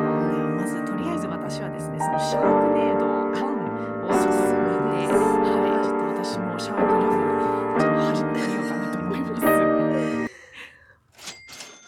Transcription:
Already playing: D#2 D3 D#3 A#3 D#4 G4 D5 D#5
1.00 F2
1.46 D2
1.79 D#2
2.00 G5 A#5
2.12 D2 D#5 G5
2.32 A#4 D5
2.42 G1 G2 G3 A#3 D4
2.47 A4
3.66 A1
4.09 F1 G2 G3 A#3 D4
4.14 F#4
4.46 G1
4.79 D2
5.10 G1 G2 G3 A#3 D4
5.14 G#4
5.21 A4
6.33 A1
6.77 F1 G2 G3 A#3 D4
6.82 G#4
6.89 A4
7.12 G1
7.45 A#1
7.75 D#2 D3 D#3 A#3 G4
7.80 D#5
9.00 F2
9.42 D2 A#3 D#4 G4 D5
9.46 D#5
9.79 D#2
10.12 A#1

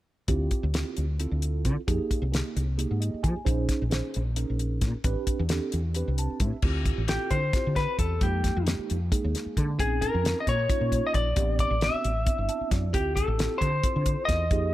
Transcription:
0.28 D2 C4 E4 F4 G4, kick, closed hi-hat
0.51 kick, closed hi-hat
0.63 D2
0.74 C4 E4 F4 G4, snare, closed hi-hat
0.97 D2, closed hi-hat
1.20 C4 E4 F4 A4, closed hi-hat
1.31 D2
1.42 closed hi-hat
1.65 D3, kick, closed hi-hat
1.77 muted fretless electric bass stroke
1.87 F2 A#3 D#4 G4 G#4, kick, closed hi-hat
2.11 muted fretless electric bass stroke, kick, closed hi-hat
2.22 C2
2.32 A#3 D#4 G4 G#4, snare, closed hi-hat
2.56 C2, closed hi-hat
2.78 A#3 D#4 G4 G#4, closed hi-hat
2.91 G#2
3.00 D#5, closed hi-hat
3.14 muted fretless electric bass stroke
3.23 F3 G#5, kick, closed hi-hat
3.36 muted fretless electric bass stroke
3.45 A#1 C#4 D#4 G#4 C5, kick, closed hi-hat
3.69 kick, snare, closed hi-hat
3.82 A#1
3.90 C#4 D#4 G#4 C5, snare, closed hi-hat
4.14 A#1, closed hi-hat
4.36 C#4 D#4 G#4 A#4, closed hi-hat
4.50 A#1
4.59 closed hi-hat
4.81 A#2, kick, snare, closed hi-hat
4.95 muted fretless electric bass stroke
5.04 A1 C4 D4 G4 B4, kick, closed hi-hat
5.27 muted fretless electric bass stroke, kick, closed hi-hat
5.39 E2
5.49 C4 D4 G4 A4, snare, closed hi-hat
5.72 E2, closed hi-hat
5.95 C4 D4 G4 B4, closed hi-hat
6.08 C2
6.18 A5, closed hi-hat
6.30 muted fretless electric bass stroke
6.40 A2 E5, kick, closed hi-hat
6.53 muted fretless electric bass stroke
6.62 D2 C4 E4 F4 G4, kick, crash
6.86 kick, closed hi-hat
6.98 A1
7.08 C4 E4 F4 G4 A4, snare, closed hi-hat
7.31 D3 C5, kick, closed hi-hat
7.53 C4 E4 F4 G4, kick, snare, closed hi-hat
7.67 D3
7.76 B4, kick, snare, closed hi-hat
7.99 E2 A4, kick, closed hi-hat
8.21 F2 G#3 A#3 D#4 G4, kick, closed hi-hat
8.44 kick, snare, closed hi-hat
8.56 F2
8.67 G#3 A#3 D#4 G4, snare, closed hi-hat
8.79 muted fretless electric bass stroke
8.90 F2, closed hi-hat
9.11 G#3 A#3 D#4 G#4, kick, closed hi-hat
9.24 D#2
9.35 snare, closed hi-hat
9.46 muted fretless electric bass stroke
9.57 D3, kick, closed hi-hat
9.78 A#1 C4 C#4 D#4 G#4, kick, closed hi-hat
10.01 A#4, kick, closed hi-hat
10.14 F2
10.23 C4 C#4 D#4 F4, snare, closed hi-hat
10.40 D#5
10.47 A#2 C#5, kick, closed hi-hat
10.69 A#3 C#4 D#4 F4, kick, closed hi-hat
10.81 A#2
10.92 kick, closed hi-hat
11.07 D#5
11.14 A#1 D5, kick, closed hi-hat
11.36 A1 B3 C4 D4 G4, kick, closed hi-hat
11.59 D5, kick, closed hi-hat
11.70 A1
11.81 B3 C4 D4 F#4 E5, snare, closed hi-hat
12.04 A1, closed hi-hat
12.25 B3 C4 D4 E4, kick, closed hi-hat
12.38 G1
12.49 A5, closed hi-hat
12.61 muted fretless electric bass stroke
12.71 F#2 D5, kick, snare, closed hi-hat
12.93 D2 C4 E4 F4 G4, kick, closed hi-hat
13.16 A4, kick, closed hi-hat
13.28 A1
13.38 C4 E4 F4 G4, snare, closed hi-hat
13.58 D3 C5, kick, closed hi-hat
13.83 C4 E4 F4 A4, kick, closed hi-hat
13.96 D3
14.06 kick, closed hi-hat
14.25 E2 D#5, kick, closed hi-hat
14.30 snare
14.51 F2 A#3 D#4 G4 G#4, kick, closed hi-hat

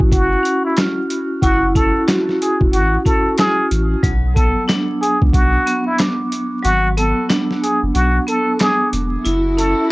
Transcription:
Already playing: C#4 E4 F#4
0.00 A1, kick
0.12 F#1 F#4, kick, closed hi-hat
0.43 C#4, closed hi-hat
0.65 E4
0.77 F6, snare, clap, closed hi-hat
1.10 closed hi-hat
1.42 F#1 E4 F#4, kick, closed hi-hat
1.75 C#4 A4, kick, closed hi-hat
2.08 F#4, snare, clap, closed hi-hat
2.29 snare
2.42 G#4, closed hi-hat
2.61 E1, kick
2.73 A1 F#4, closed hi-hat
3.05 C#4 A4, kick, closed hi-hat
3.38 G#4 F6, snare, clap, closed hi-hat
3.71 A1, closed hi-hat
4.03 B1 F#3, kick, closed hi-hat
4.35 B3 A4, kick, closed hi-hat
4.68 D4, snare, clap, closed hi-hat
5.01 G#4, closed hi-hat
5.22 C#2, kick
5.33 B1 F#4, kick, closed hi-hat
5.66 B3, closed hi-hat
5.87 E4
5.98 D6, snare, clap, closed hi-hat
6.32 closed hi-hat
6.63 G#1 F#3 F#4, closed hi-hat
6.97 B3 A4, closed hi-hat
7.29 D4, snare, clap, closed hi-hat
7.51 snare
7.63 G#4, closed hi-hat
7.83 F#1
7.94 B1 F#4, closed hi-hat
8.27 B3 A4, closed hi-hat
8.59 G#4 D6, snare, clap, closed hi-hat
8.93 E1, closed hi-hat
9.23 F#1 E4 F#4, closed hi-hat
9.57 C#4 A4, closed hi-hat

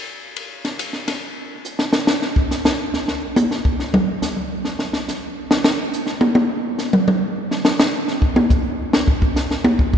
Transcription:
0.36 ride
0.65 snare, ride
0.79 hi-hat pedal, ride
0.93 snare
1.08 snare, ride
1.65 hi-hat pedal
1.79 snare
1.93 snare
2.07 snare
2.22 snare
2.36 kick
2.51 snare, hi-hat pedal
2.65 snare
2.94 snare
3.08 snare
3.36 hi-hat pedal, high tom
3.51 snare
3.65 kick
3.80 snare
3.94 mid tom
4.22 snare, hi-hat pedal
4.37 mid tom
4.65 snare
4.79 snare
4.93 snare
5.08 snare, hi-hat pedal
5.51 snare
5.64 snare
5.93 hi-hat pedal
6.07 snare
6.21 high tom
6.35 high tom
6.79 snare, hi-hat pedal
6.93 mid tom
7.08 mid tom
7.51 snare
7.65 snare, hi-hat pedal
7.80 snare
8.08 snare
8.22 kick
8.36 high tom
8.50 kick, hi-hat pedal
8.93 snare
9.08 kick
9.22 kick
9.36 snare, hi-hat pedal
9.51 snare
9.64 high tom
9.79 kick
9.93 kick

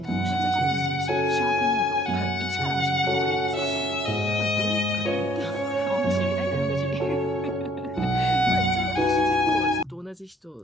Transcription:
Already playing: E2 B2 E4 G#4 B4
0.08 F#2 F#5
0.58 C#3
1.08 C#4 F#4 A4 G#5
1.58 C#4
2.05 F#2 F#5
2.59 C#3
3.07 C#4 F#4 A4
3.55 C#4 E5
4.05 G#2 D#5
4.57 G#3
5.05 C#4 F4 B4 C#5
5.54 C#4
6.04 F#2
6.53 C#3
7.00 C#4 F#4 A4
7.49 C#4
7.97 B1 F#5
8.46 F#2
8.95 D#4 F#4 B4 G#5
9.47 D#4

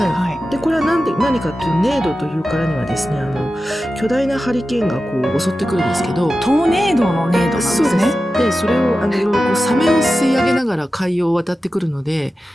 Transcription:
Already playing: A#1 A#5
0.41 C#3 A#3 F4
0.81 C#3 A#3 F4 C#6
1.20 B1 B5
1.59 D#3 F#3 D#4 A#5
1.91 G#5
2.01 D#3 F#3 D#4 F#5
2.45 B1 D#5
2.89 D#3 G#3 G#4 F#5
3.36 D#3 G#3 G#4 G#5
3.70 D#5
3.82 C#2 F5
4.34 C#3 G#3 G#4
4.81 C#3 G#3 D#4 G#4 D#5
5.24 F#2 C#4 C#5
5.62 C#3 F#3 A#3
5.79 F4 F5
5.97 C#3 F#3 A#3 F#4 F#5
6.30 A#1 G#4 G#5
6.65 C#3 F#3 A#3 F#4 F#5
7.02 C#3 F#3 A#3 C#4 C#5
7.34 C#2 A#3 A#4
7.70 F3 G#3
7.85 B3 B4
8.03 F3 G#3 C#4 C#5
8.35 F2 D#4 D#5
8.68 F3 G#3 C#4 C#5
9.03 F3 G#3
9.33 G#2 B3 B4
9.70 F3 G#3 B3
9.87 D#4 D#5
10.04 F3 G#3 B3 F4 F5
10.38 A#2 F4 F5

